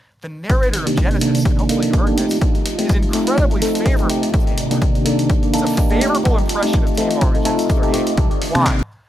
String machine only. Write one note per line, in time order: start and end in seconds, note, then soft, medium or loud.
0.50 2.16 C3 medium
0.50 2.16 D#3 medium
0.50 2.16 D5 medium
2.18 4.31 F4 medium
2.18 4.31 D#5 medium
2.18 4.32 A5 medium
4.34 6.00 C3 medium
4.34 6.00 D#3 medium
4.34 6.00 D5 medium
6.02 8.16 F4 medium
6.02 8.16 D#5 medium
6.02 8.16 A5 medium
8.18 8.83 D#3 medium
8.18 8.83 D5 medium